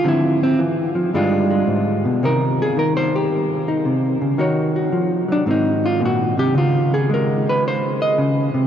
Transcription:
0.04 D3 F3 C4
0.08 E4
0.43 C4
0.59 E3
0.95 F3
1.14 G2 G3 G#3 D4 F4
1.51 G#3
1.67 G#2
2.05 B2
2.23 C3 D#3 D#4 A#4
2.62 G#4
2.77 D#3 A#4
2.97 C5
3.16 G4
3.68 D#4
3.85 C3
4.21 C#3
4.38 D#3 D#4 F#4 C#5
4.76 F#4
4.92 F3
5.28 F#3 D4
5.46 G#2 D#3 C4
5.51 D#4
5.86 F4
6.01 A#2
6.05 F#4
6.37 C3 G4
6.55 C#3 F4
6.94 G#4
7.09 G#3
7.14 A#4
7.49 B4
7.68 C5
8.02 D#5
8.18 C#3
8.54 C3

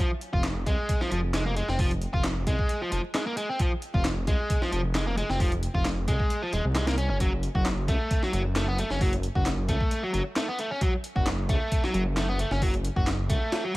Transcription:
0.00 F3
0.21 closed hi-hat
0.33 F1 F4, kick
0.44 snare, clap, closed hi-hat
0.66 C2 G#3, kick, closed hi-hat
0.89 kick, closed hi-hat
1.01 F3, snare
1.12 F1 F3, closed hi-hat
1.34 G#3, snare, clap, closed hi-hat
1.46 A#3
1.57 G#3, closed hi-hat
1.69 F1 C4, snare
1.79 F3, kick, open hi-hat
1.91 closed hi-hat
2.02 closed hi-hat
2.14 F1 F4, kick
2.24 snare, clap, closed hi-hat
2.47 C2 G#3, kick, closed hi-hat
2.59 kick
2.69 closed hi-hat
2.82 F3
2.92 F1 F3, closed hi-hat
3.14 G#3, snare, clap, closed hi-hat
3.27 A#3
3.37 G#3, closed hi-hat
3.49 C4
3.60 F3, kick, closed hi-hat
3.82 closed hi-hat
3.94 F1 F4, kick
4.05 snare, clap, closed hi-hat
4.27 C2 G#3, kick, closed hi-hat
4.50 kick, closed hi-hat
4.62 F3, snare
4.72 F1 F3, closed hi-hat
4.95 G#3, snare, clap, closed hi-hat
5.07 A#3
5.17 G#3, closed hi-hat
5.30 F1 C4, snare
5.40 F3, kick, open hi-hat
5.52 closed hi-hat
5.63 closed hi-hat
5.75 F1 F4, kick
5.85 snare, clap, closed hi-hat
6.08 C2 G#3, kick, closed hi-hat
6.20 kick
6.30 closed hi-hat
6.42 F3
6.53 D#1 G#3, closed hi-hat
6.65 C2
6.75 G#3, snare, clap, closed hi-hat
6.87 A#3, snare, closed hi-hat
6.98 C#4, closed hi-hat
7.10 F#1 C#4
7.20 F#3, kick, closed hi-hat
7.43 closed hi-hat
7.55 F#1 F#4, kick
7.66 snare, clap, closed hi-hat
7.88 C#2 A3, kick, closed hi-hat
8.11 kick, closed hi-hat
8.23 F#3, snare
8.33 F#1 F#3, closed hi-hat
8.56 A3, snare, clap, closed hi-hat
8.68 B3
8.79 A3, closed hi-hat
8.90 F#1 C#4, snare
9.01 F#3, kick, open hi-hat
9.13 closed hi-hat
9.23 closed hi-hat
9.35 F#1 F#4, kick
9.46 snare, clap, closed hi-hat
9.68 C#2 A3, kick, closed hi-hat
9.81 kick
9.91 closed hi-hat
10.03 F#3
10.14 F#1 F#3, closed hi-hat
10.36 A3, snare, clap, closed hi-hat
10.48 B3
10.59 A3, closed hi-hat
10.71 C#4
10.81 F#3, kick, closed hi-hat
11.04 closed hi-hat
11.16 F#1 F#4, kick
11.26 snare, clap, closed hi-hat
11.49 C#2 A3, kick, closed hi-hat
11.72 kick, closed hi-hat
11.84 F#3, snare
11.94 F#1 F#3, closed hi-hat
12.17 A3, snare, clap, closed hi-hat
12.29 B3
12.39 A3, closed hi-hat
12.51 F#1 C#4, snare
12.62 F#3, kick, open hi-hat
12.74 closed hi-hat
12.85 closed hi-hat
12.96 F#1 F#4, kick
13.07 snare, clap, closed hi-hat
13.29 C#2 A3, kick, closed hi-hat
13.52 snare, closed hi-hat
13.64 F#3

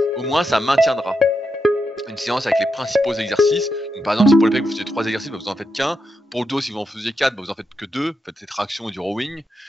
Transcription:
Already playing: G#4 C#5 E5
0.78 E5
1.21 C#5
1.65 G#4
2.52 E5
2.95 C#5
3.39 G#4
4.20 G#3
4.26 C#4
4.32 E4

